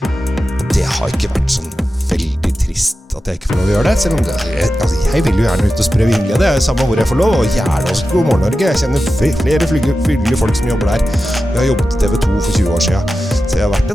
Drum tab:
CC |------------------------------------------------------------------------------------------------|------------------------------------------------------------------------------------------------|x-----------------------------------------------------------------------------------------------|------------------------------------------------------------------------------------------------|
HH |x-----------x-----------x-----x-----o-----------x-----------x-----------x-----------x---x---x---|x-----------x-----------x-----------x--x--x--x--------------------------------------------------|x-----------x-----------x---x---x---x--xx-x-xx--x-----------x-----------x-----------x---x---x---|x-----------o-----------x-----x-----x-----------x-----------x-----------x-----------x-----------|
CP |------------------------------------------------x-----------------------------------------------|------------------------------------------------------------------------------------------------|------------------------------------------------x-----------------------------------------------|------------------------------------------------x-----------------------------------x-----------|
BD |o-----------------o-----------------o-----------------------o-----------o-----------------------|o-----------------o-----------------o-----------------------------------------------------------|o-----------------o-----------------o-----------------------------------o-----------------------|o-----------------o-----------------o-----------------------o-----------o-----------------------|

CC |------------------------------------------------------------------------------------------------|------------------------------------------------------------------------------------------------|------------------------------------------------------------------------------------------------|------------------------------------------------------------------------------------------------|
HH |x-----------x-----------x---x---x---x--xx-x-xx--------------x-----------x-----------x---x---x---|x-----------o-----------x---x---x---x-----x-----x-----------x-----------x-----------x---x---x---|x---x---x---x-----------x---x---x---x--xx-x-xx--x-----------x-----------x-----------x---x---x---|x-----------o-----------x-----x-----x-----------x-----------x-----------x-----------x-----------|
CP |------------------------------------------------x-----------------------------------------------|------------------------------------------------x-----------------------------------x-----------|------------------------------------------------x-----------------------------------------------|------------------------------------------------x-----------------------------------x-----------|
BD |o-----------------o-----------------o-----------------------------------o-----------------------|o-----------------o-----------------o-----------------------o-----------o-----------------------|o-----------------o-----------------o-----------------------------------o-----------------------|o-----------------o-----------------o-----------------------o-----------o-----------------------|